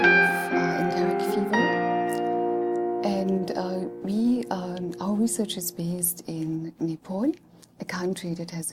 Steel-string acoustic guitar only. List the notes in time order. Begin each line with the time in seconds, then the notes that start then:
0.04 F3 G4
0.28 G4
0.51 C4 F4
0.77 G4
1.01 G3
1.27 G#3
1.53 A#2
1.58 F3
1.63 D4
1.68 F4
1.73 A#4